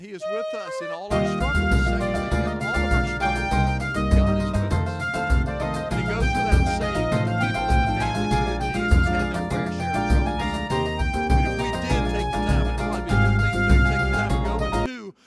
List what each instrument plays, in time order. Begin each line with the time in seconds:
0.22 accordion D#5
0.66 accordion C5
0.81 accordion D5
1.10 upright bass D#2, nylon-string guitar D#3 G3 A#3 F4, cavaquinho F4 G4 D#5 F5, accordion D#5, pandeiro, shaker, surdo
1.26 cavaquinho G4 D#5 F5, pandeiro, shaker
1.40 accordion F5, muted cavaquinho stroke, pandeiro, shaker, surdo
1.54 upright bass D#2, nylon-string guitar G3 A#3 F4, pandeiro, shaker
1.70 upright bass A#1, nylon-string guitar A#2, pandeiro, shaker, surdo
1.86 nylon-string guitar G3 A#3 F4, cavaquinho G4 D#5 F5, pandeiro, shaker
1.99 cavaquinho F4 G4 D#5 F5, accordion D5, pandeiro, shaker
2.14 upright bass D#2, cavaquinho G4 D#5 F5, pandeiro, shaker
2.30 upright bass D2, nylon-string guitar D3 G#3 A#3 F4, cavaquinho G#4 A#4 D5 F5, pandeiro, shaker, surdo
2.46 cavaquinho A#4 D5 F5, accordion D#5, pandeiro, shaker
2.60 accordion F5, muted cavaquinho stroke, pandeiro, shaker
2.74 upright bass D2, nylon-string guitar G#3 A#3 F4, cavaquinho A#4 D5 F5, pandeiro, shaker
2.91 upright bass B1, nylon-string guitar D3, pandeiro, shaker, surdo
3.06 cavaquinho A#4 D5 F5, pandeiro, shaker
3.20 nylon-string guitar G#3 A#3 F4, cavaquinho G#4 A#4 D5 F5, accordion G5, pandeiro
3.35 cavaquinho A#4 D5 F5, pandeiro, shaker
3.51 upright bass C2, nylon-string guitar C3 G3 A#3 D#4, cavaquinho D#4 A#4 C5 D#5, pandeiro, shaker, surdo
3.66 cavaquinho A#4 C5 D#5, pandeiro, shaker
3.80 accordion F5, muted cavaquinho stroke, pandeiro, shaker
3.94 upright bass C2, nylon-string guitar G3 A#3 D#4, accordion D#5, pandeiro, shaker
4.11 nylon-string guitar G2, upright bass G2, pandeiro, shaker, surdo
4.26 nylon-string guitar G3 A#3 D#4, cavaquinho A#4 C5 D#5, pandeiro, shaker
4.39 cavaquinho D#4 A#4 C5 D#5, pandeiro
4.53 upright bass G2, cavaquinho A#4 C5 D#5, pandeiro, shaker
4.70 upright bass F2, nylon-string guitar F2 D#3 A3 C4, cavaquinho D#4 A4 C5 F5, pandeiro, shaker, surdo
4.86 cavaquinho A4 C5 F5, pandeiro, shaker
5.00 accordion F5, muted cavaquinho stroke, pandeiro, shaker
5.14 upright bass F2, nylon-string guitar D#3 A3 C4, cavaquinho A4 C5 F5, pandeiro, shaker
5.30 upright bass F2, nylon-string guitar C3, pandeiro, shaker, surdo
5.46 cavaquinho A4 C5 F5, accordion D5, pandeiro, shaker
5.60 nylon-string guitar D#3 A3 C4, cavaquinho D#4 A4 C5 F5, accordion D#5, pandeiro
5.74 cavaquinho A4 C5 F5, pandeiro, shaker
5.91 upright bass A#1, nylon-string guitar A#2 F3 G#3 D#4, cavaquinho G#4 A#4 D#5 F5, accordion F5, pandeiro, shaker, surdo
6.06 cavaquinho A#4 D#5 F5, pandeiro, shaker
6.20 accordion G5, muted cavaquinho stroke, pandeiro, shaker, surdo
6.35 upright bass A#1, nylon-string guitar F3 G#3 D#4, pandeiro, shaker
6.52 upright bass F2, nylon-string guitar F2, pandeiro, shaker, surdo
6.66 nylon-string guitar F3 G#3 D#4, cavaquinho A#4 D#5 F5, pandeiro, shaker
6.80 cavaquinho G#4 A#4 D#5 F5, accordion D#5, pandeiro
6.95 upright bass A#1, nylon-string guitar F3 C4 D#4, cavaquinho A#4 D#5 F5, pandeiro, shaker
7.11 upright bass A1, nylon-string guitar A2, cavaquinho D#4 A4 C5 F5, pandeiro, shaker, surdo
7.27 cavaquinho A4 C5 F5, accordion F5, pandeiro, shaker
7.40 nylon-string guitar F3 C4 D#4, accordion G5, muted cavaquinho stroke, pandeiro, shaker
7.54 upright bass A1, cavaquinho A4 C5 F5, pandeiro, shaker
7.70 upright bass A1, nylon-string guitar A2, pandeiro, shaker, surdo
7.86 nylon-string guitar F3 C4 D#4, cavaquinho A4 C5 F5, pandeiro, shaker
8.00 cavaquinho D#4 A4 C5 F5, accordion G#5, pandeiro, shaker
8.14 nylon-string guitar G#3 D4 F4, cavaquinho A4 C5 F5, pandeiro, shaker
8.31 upright bass A#1, nylon-string guitar A#2, cavaquinho G#4 A#4 D5 F5, pandeiro, shaker, surdo
8.46 cavaquinho A#4 D5 F5, pandeiro, shaker
8.60 accordion G5, muted cavaquinho stroke, pandeiro
8.74 upright bass A#1, nylon-string guitar G#3 D4 F4, accordion F5, pandeiro, shaker
8.91 upright bass F2, nylon-string guitar F3, pandeiro, shaker, surdo
9.06 nylon-string guitar G#3 D4 F4, cavaquinho A#4 D5 F5, pandeiro, shaker
9.19 cavaquinho G#4 A#4 D5 F5, pandeiro
9.34 upright bass F2, cavaquinho A#4 D5 F5, pandeiro, shaker
9.50 upright bass F2, nylon-string guitar A#2 G#3 D4 F4, cavaquinho G#4 A#4 D5 F5, pandeiro, shaker, surdo
9.65 cavaquinho A#4 D5 F5, pandeiro, shaker
9.79 accordion G5, muted cavaquinho stroke, pandeiro
9.94 upright bass A#1, nylon-string guitar G#3 D4 F4, cavaquinho A#4 D5 F5, pandeiro, shaker
10.10 upright bass D2, nylon-string guitar F3, pandeiro, shaker, surdo
10.25 cavaquinho A#4 D5 F5, accordion G#5, pandeiro, shaker
10.39 nylon-string guitar G#3 D4 F4, cavaquinho G#4 A#4 D5 F5, accordion A#5, pandeiro
10.54 cavaquinho A#4 D5 F5, pandeiro, shaker
10.69 upright bass D#2, nylon-string guitar D#3 A#3 C4 G4, cavaquinho D#4 G4 C5 D#5, accordion A#5, pandeiro, shaker, surdo
10.86 cavaquinho G4 C5 D#5, pandeiro, shaker
10.99 accordion G5, muted cavaquinho stroke, pandeiro, surdo
11.14 upright bass D#2, nylon-string guitar A#3 C4 G4, pandeiro, shaker
11.29 upright bass A#1, nylon-string guitar A#2, accordion G5, pandeiro, shaker, surdo
11.45 nylon-string guitar A#3 C4 G4, cavaquinho G4 C5 D#5, pandeiro, shaker
11.59 cavaquinho D#4 G4 C5 D#5, accordion A#5, pandeiro, shaker
11.73 upright bass F2, cavaquinho G4 C5 D#5, pandeiro, shaker
11.89 upright bass A#1, nylon-string guitar A#2 G#3 D4 F4, cavaquinho G#4 A#4 D5 F5, accordion G#5, pandeiro, shaker, surdo
12.05 cavaquinho A#4 D5 F5, pandeiro, shaker
12.19 muted cavaquinho stroke, pandeiro, shaker
12.33 upright bass A#1, nylon-string guitar G#3 D4 F4, cavaquinho A#4 D5 F5, pandeiro, shaker
12.49 upright bass A#1, nylon-string guitar F3, pandeiro, shaker, surdo
12.65 cavaquinho A#4 D5 F5, pandeiro, shaker
12.78 nylon-string guitar G#3 D4 F4, cavaquinho G#4 A#4 D5 F5, pandeiro, shaker
12.92 cavaquinho A#4 D5 F5, pandeiro, shaker
13.08 upright bass G#1, nylon-string guitar G#2 G3 C4 F4, cavaquinho G4 G#4 F5 G#5, accordion F5, pandeiro, shaker, surdo
13.24 cavaquinho G4 F5 G#5, pandeiro, shaker
13.38 accordion F5, muted cavaquinho stroke, pandeiro
13.53 upright bass G#1, nylon-string guitar G3 C4 F4, pandeiro, shaker
13.69 upright bass C2, nylon-string guitar G#2, pandeiro, shaker, surdo
13.84 cavaquinho G4 F5 G#5, pandeiro, shaker
13.98 nylon-string guitar G3 C4 F4, cavaquinho G4 G#4 F5 G#5, pandeiro
14.12 upright bass G#1, cavaquinho G4 F5 G#5, pandeiro, shaker
14.29 upright bass A#1, nylon-string guitar A#2 G#3 C#4 F4, cavaquinho G#4 C#5 F5 A#5, pandeiro, shaker, surdo
14.44 cavaquinho C#5 F5 A#5, pandeiro, shaker
14.58 accordion D#5, muted cavaquinho stroke, pandeiro
14.72 upright bass A#1, nylon-string guitar G#3 C#4 F4, cavaquinho C#5 F5 A#5, pandeiro, shaker